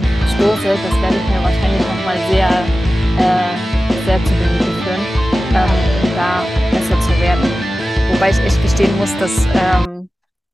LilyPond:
<<
  \new Staff \with { instrumentName = "Lead electric guitar" } { \time 4/4 \key a \minor \tempo 4 = 170 r8 g''8 e''8 dis''8 d''8 c''8 a'8 g'8 | e'8 d'8 e'2 r4 | r1 | r8 g''8 e''8 d''8 d''8 c''8 a'8 g'8 |
e'8 d'8 e'2 r8 c''8 | d''8 e''8 g''8 a''8 a''2 | r2. r8 c''8 | }
  \new Staff \with { instrumentName = "Distorted electric guitar" } { \time 4/4 \key a \minor <a, e a>4. <g d' g'>8 <a e' a'>4 <a, e a>4 | <a, e a>4. <g d' g'>8 <a e' a'>4 <a, e a>4 | <a, e a>4. <g d' g'>8 <a e' a'>4 <a, e a>4 | <a, e a>4. <g d' g'>8 <a e' a'>4 <c g c'>8 <a, e a>8 |
<a, e a>4. <g d' g'>8 <a e' a'>4 <a, e a>4 | <a, e a>4. <g d' g'>8 <a e' a'>4 <a, e a>4 | <a, e a>4. <g d' g'>8 <a e' a'>4 <a, e a>4 | }
  \new DrumStaff \with { instrumentName = "Drums" } \drummode { \time 4/4 <hho bd>8 bd16 sn16 <hho sn>4 hho8 bd8 <hho sn>8 bd8 | <hho bd>8 bd16 sn16 <hho sn>4 hho8 bd8 <hho sn>8 bd8 | <hho bd>8 bd8 <hho sn>4 hho8 bd8 <hho sn>8 bd8 | <hho bd>8 bd8 <hho sn>4 hho8 bd8 <hho sn>8 bd8 |
<cymc bd>8 bd8 <hho sn>4 hho8 bd8 <hho sn>8 bd8 | <hho bd>8 bd8 <hho sn>4 hho8 bd8 <hho sn>8 bd8 | <hho bd>8 bd16 sn16 <hho sn>4 hho8 bd8 <hho sn>8 bd8 | }
>>